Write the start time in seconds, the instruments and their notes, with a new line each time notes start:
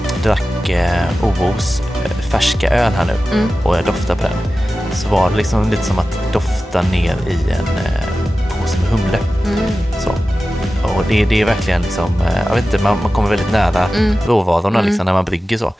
Already playing: string section D4 F#4 B4
0.04 analog synth bass B1, supersaw synth F#3 B3 D4 B4 D5, synth pluck D5, closed hi-hat
0.16 kick, snare, closed hi-hat
0.28 closed hi-hat
0.40 analog synth bass B1, supersaw synth F#3 B3 D4 B4 D5, synth pluck D5, cross-stick, open hi-hat
0.52 closed hi-hat
0.64 kick, closed hi-hat
0.76 analog synth bass B1, supersaw synth F#3 B3 D4 B4 E5, synth pluck E5, closed hi-hat
0.88 analog synth bass B1, supersaw synth F#3 B3 D4 B4 E5, synth pluck E5, open hi-hat
1.00 closed hi-hat
1.11 kick, snare, closed hi-hat
1.23 analog synth bass B1, supersaw synth F#3 B3 D4 B4 D5, synth pluck D5, closed hi-hat
1.35 analog synth bass B1, supersaw synth F#3 B3 D4 B4 D5, synth pluck D5, open hi-hat
1.47 cross-stick, closed hi-hat
1.59 analog synth bass B1, supersaw synth F#3 B3 D4 B4 D5, synth pluck D5, kick, closed hi-hat
1.71 closed hi-hat
1.83 open hi-hat
1.95 analog synth bass B1, supersaw synth F#3 B3 D4 B4 D5, synth pluck D5, closed hi-hat
2.06 kick, snare, closed hi-hat
2.19 open hi-hat
2.30 analog synth bass B1, supersaw synth F#3 B3 D4 B4 D5, synth pluck D5, open hi-hat
2.42 closed hi-hat
2.54 kick, closed hi-hat
2.66 analog synth bass B1, supersaw synth F#3 B3 D4 B4 E5, synth pluck E5, closed hi-hat
2.78 analog synth bass B1, supersaw synth F#3 B3 D4 B4 E5, synth pluck E5, open hi-hat
2.90 closed hi-hat
3.02 kick, snare, closed hi-hat
3.14 analog synth bass B1, supersaw synth F#3 B3 D4 B4 D5, synth pluck D5, closed hi-hat
3.26 analog synth bass B1, supersaw synth F#3 B3 D4 B4 D5, synth pluck D5, open hi-hat
3.38 cross-stick, closed hi-hat
3.50 supersaw synth G3 C4 E4 A4 E5, string section A3 E4 G4 B4 C5, synth pluck E5, kick, closed hi-hat
3.62 closed hi-hat
3.73 open hi-hat
3.85 analog synth bass A1, supersaw synth G3 C4 E4 A4 E5, synth pluck E5, closed hi-hat
3.97 kick, snare, closed hi-hat
4.09 closed hi-hat
4.21 analog synth bass A1, supersaw synth G3 C4 E4 A4 E5, synth pluck E5, cross-stick, open hi-hat
4.33 closed hi-hat
4.45 kick, closed hi-hat
4.57 analog synth bass A1, supersaw synth G3 C4 E4 A4 F#5, synth pluck F#5, closed hi-hat
4.69 analog synth bass A1, supersaw synth G3 C4 E4 A4 F#5, synth pluck F#5, open hi-hat
4.81 closed hi-hat
4.92 kick, snare, closed hi-hat
5.04 analog synth bass A1, supersaw synth G3 C4 E4 A4 E5, synth pluck E5, closed hi-hat
5.16 analog synth bass A1, supersaw synth G3 C4 E4 A4 D5, synth pluck D5, open hi-hat
5.28 cross-stick, closed hi-hat
5.40 supersaw synth G3 C4 E4 A4 E5, synth pluck E5, kick, closed hi-hat
5.52 closed hi-hat
5.64 open hi-hat
5.76 analog synth bass A1, supersaw synth G3 C4 E4 A4 E5, synth pluck E5, closed hi-hat
5.87 kick, snare, closed hi-hat
6.00 open hi-hat
6.11 analog synth bass A1, supersaw synth G3 C4 E4 A4 E5, synth pluck E5, open hi-hat
6.23 closed hi-hat
6.35 kick, closed hi-hat
6.47 analog synth bass A1, supersaw synth G3 C4 E4 A4 F#5, synth pluck F#5, closed hi-hat
6.59 open hi-hat
6.71 closed hi-hat
6.83 analog synth bass A1, supersaw synth G3 C4 E4 A4 E5, synth pluck E5, kick, snare, closed hi-hat
6.95 closed hi-hat, high tom
7.07 open hi-hat, mid tom
7.19 cross-stick, mid tom, open hi-hat
7.31 analog synth bass E1, supersaw synth G3 B3 E4 B4 E5, string section E4 B4, synth pluck E5, kick, closed hi-hat
7.43 closed hi-hat
7.54 open hi-hat
7.66 analog synth bass E1, supersaw synth G3 B3 E4 B4 E5, synth pluck E5, closed hi-hat
7.78 kick, snare, closed hi-hat
7.90 closed hi-hat
8.02 analog synth bass E1, supersaw synth G3 B3 E4 B4 E5, synth pluck E5, cross-stick, open hi-hat
8.14 closed hi-hat
8.26 kick, closed hi-hat
8.38 analog synth bass E1, supersaw synth G3 B3 E4 B4 F#5, synth pluck F#5, closed hi-hat
8.50 analog synth bass E1, supersaw synth G3 B3 E4 B4 F#5, synth pluck F#5, open hi-hat
8.62 closed hi-hat
8.73 kick, snare, closed hi-hat
8.85 analog synth bass E1, supersaw synth G3 B3 E4 B4 E5, synth pluck E5, closed hi-hat
8.97 analog synth bass E1, supersaw synth G3 B3 E4 B4 D5, synth pluck D5, open hi-hat
9.09 cross-stick, closed hi-hat
9.21 analog synth bass E1, supersaw synth G3 B3 E4 B4 E5, synth pluck E5, kick, closed hi-hat
9.33 closed hi-hat
9.45 open hi-hat
9.57 analog synth bass E1, supersaw synth G3 B3 E4 B4 E5, synth pluck E5, closed hi-hat
9.68 kick, snare, closed hi-hat
9.81 open hi-hat
9.92 analog synth bass E1, supersaw synth G3 B3 E4 B4 E5, synth pluck E5, open hi-hat
10.04 closed hi-hat
10.16 kick, closed hi-hat
10.28 analog synth bass E1, supersaw synth G3 B3 E4 B4 F#5, synth pluck F#5, closed hi-hat
10.40 analog synth bass E1, supersaw synth G3 B3 E4 B4 F#5, synth pluck F#5, open hi-hat
10.52 closed hi-hat
10.64 kick, snare, closed hi-hat
10.76 analog synth bass E2, supersaw synth G3 B3 E4 B4 E5, synth pluck E5, closed hi-hat
10.88 analog synth bass E1, supersaw synth G3 B3 E4 B4 D5, synth pluck D5, open hi-hat
11.00 cross-stick, closed hi-hat
11.11 supersaw synth G3 B3 D4 B4 D5, string section D4 G4, synth pluck D5, kick, closed hi-hat
11.23 closed hi-hat
11.35 open hi-hat
11.47 analog synth bass G1, supersaw synth G3 B3 D4 B4 D5, synth pluck D5, closed hi-hat
11.59 kick, snare, closed hi-hat
11.71 closed hi-hat
11.83 analog synth bass G1, supersaw synth G3 B3 D4 B4 D5, synth pluck D5, cross-stick, open hi-hat
11.95 closed hi-hat
12.07 kick, closed hi-hat
12.19 analog synth bass G1, supersaw synth G3 B3 D4 B4 E5, synth pluck E5, closed hi-hat
12.31 analog synth bass G1, supersaw synth G3 B3 D4 B4 E5, synth pluck E5, open hi-hat
12.43 closed hi-hat
12.54 kick, snare, closed hi-hat
12.66 analog synth bass G1, supersaw synth G3 B3 D4 B4 D5, synth pluck D5, closed hi-hat
12.78 analog synth bass G1, supersaw synth G3 B3 D4 B4 D5, synth pluck D5, open hi-hat
12.90 cross-stick, closed hi-hat
13.02 analog synth bass G1, supersaw synth G3 B3 D4 B4 D5, synth pluck D5, kick, closed hi-hat
13.14 closed hi-hat
13.26 open hi-hat
13.38 analog synth bass G1, supersaw synth G3 B3 D4 B4 D5, synth pluck D5, closed hi-hat
13.49 kick, snare, closed hi-hat
13.61 open hi-hat
13.73 analog synth bass G1, supersaw synth G3 B3 D4 B4 D5, synth pluck D5, open hi-hat
13.85 closed hi-hat
13.97 kick, closed hi-hat
14.09 analog synth bass G1, supersaw synth G3 B3 D4 B4 E5, synth pluck E5, closed hi-hat
14.21 analog synth bass G1, supersaw synth G3 B3 D4 B4 E5, synth pluck E5, open hi-hat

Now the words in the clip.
drack eh, OOs eh, färska öl här nu Mm. och jag doftade på den så var det liksom lite som att dofta ner i en eh, påse med humle. Mm. Så. Och det, det är verkligen liksom, eh, jag vet inte, man, man kommer väldigt nära Mm. råvarorna liksom, när man brygger så.